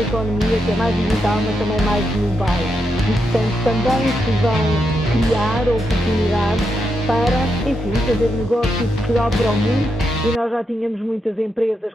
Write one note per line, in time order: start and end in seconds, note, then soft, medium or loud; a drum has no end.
0.00 10.35 G#3 medium
0.00 10.35 D#4 medium
0.00 10.35 A#4 medium
0.08 0.41 G#1 medium
0.08 0.36 G#2 medium
0.42 1.07 F1 loud
0.42 1.10 F2 loud
0.42 kick loud
0.42 open hi-hat medium
1.10 1.75 G#1 medium
1.10 1.79 G#2 loud
1.10 kick loud
1.10 snare loud
1.10 open hi-hat medium
1.79 2.11 F1 loud
1.79 2.13 F2 loud
1.79 kick loud
1.79 open hi-hat medium
2.14 2.46 G#1 medium
2.14 2.42 G#2 medium
2.48 2.96 F1 loud
2.48 2.99 F2 loud
2.48 kick loud
2.48 open hi-hat medium
2.99 3.16 G#1 loud
2.99 3.16 G#2 loud
2.99 kick loud
3.16 3.49 A#1 loud
3.16 3.49 A#2 loud
3.16 kick loud
3.16 open hi-hat medium
3.50 3.83 A#1 medium
3.50 3.84 A#2 loud
3.85 4.02 A#1 medium
3.85 4.01 A#2 loud
3.85 snare medium
4.03 4.19 C2 medium
4.03 4.19 C3 loud
4.03 snare medium
4.19 4.52 G#1 loud
4.19 4.52 G#2 loud
4.19 high tom medium
4.38 high tom medium
4.53 5.02 D#2 medium
4.53 5.04 D#3 loud
4.53 mid tom medium
4.73 mid tom medium
4.90 floor tom medium
5.06 5.22 A#1 medium
5.06 5.21 A#2 medium
5.06 floor tom medium
5.22 5.55 G#1 loud
5.22 5.54 G#2 loud
5.22 kick loud
5.22 splash medium
5.22 crash loud
5.55 5.89 G#1 medium
5.55 5.83 G#2 medium
5.77 snare soft
5.89 6.55 F1 medium
5.89 6.57 F2 medium
5.89 kick loud
5.89 open hi-hat medium
6.58 7.23 G#1 loud
6.58 7.26 G#2 loud
6.58 kick loud
6.58 snare loud
6.58 open hi-hat medium
7.27 7.59 F1 loud
7.27 7.60 F2 loud
7.27 kick loud
7.27 open hi-hat medium
7.61 7.93 G#1 medium
7.61 7.89 G#2 medium
7.95 8.12 A#1 loud
7.95 8.12 A#2 loud
7.95 kick loud
7.95 open hi-hat medium
8.12 8.45 G#1 medium
8.12 8.40 G#2 medium
8.63 8.80 F2 medium
8.63 8.80 F3 loud
8.63 kick loud
8.63 open hi-hat medium
8.81 8.97 G#1 medium
8.81 8.96 G#2 medium
8.97 9.14 G#1 medium
8.97 9.14 G#2 medium
9.16 9.32 G#1 medium
9.16 9.31 G#2 medium
9.32 9.80 G#1 medium
9.32 9.82 G#2 loud
9.32 kick loud
9.32 snare loud
9.32 open hi-hat medium
9.83 10.00 G#1 medium
9.83 10.01 G#2 medium
10.01 10.35 D#2 medium
10.01 10.35 D#3 loud
10.01 kick loud
10.01 open hi-hat medium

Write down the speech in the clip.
economia que é mais digital, mas também mais global e, portanto, também se vão criar oportunidades para, enfim, fazer negócio de Portugal para o mundo e nós já tínhamos muitas empresas